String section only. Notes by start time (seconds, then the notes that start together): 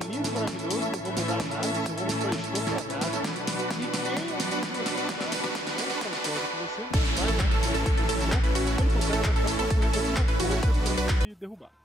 Already playing: A2 E3 C#4 A4 E5
3.24 B2 F#3 D4 B4 F#5
6.93 E3 A3 C#4
10.63 F#3 B3 D4